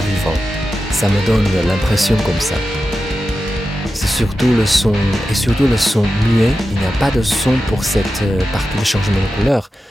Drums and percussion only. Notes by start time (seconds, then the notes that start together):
0.17 kick, crash
0.35 kick, crash
0.54 crash
0.63 kick
0.72 snare, crash
0.90 kick, crash
1.08 crash
1.27 crash
1.36 kick
1.45 snare, crash
1.63 kick, crash
1.82 kick, crash
2.00 crash
2.09 kick
2.18 snare, crash
2.37 kick, crash
2.56 kick, crash
2.74 crash
2.83 kick
2.92 snare, crash
3.11 kick, crash
3.29 kick, crash
3.48 crash
3.57 kick
3.66 kick
3.85 snare
4.03 kick, china
4.21 kick
4.39 snare, china
4.75 kick, china
4.85 kick
5.03 kick
5.12 snare, china
5.49 kick, china
5.67 kick
5.85 snare, china
6.22 kick, china
6.31 kick
6.49 kick
6.58 snare, china
6.95 kick, china
7.13 kick
7.31 snare, china
7.67 kick, china
7.77 kick
7.95 kick
8.04 snare, china
8.41 kick, china
8.59 kick
8.77 snare, china
9.14 kick, china
9.23 kick
9.41 kick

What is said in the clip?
vivants. Ça me donne l'impression comme ça c'est surtout le son, et surtout le son muet. Il n'y a pas de son pour cette euh, partie de changement de couleur.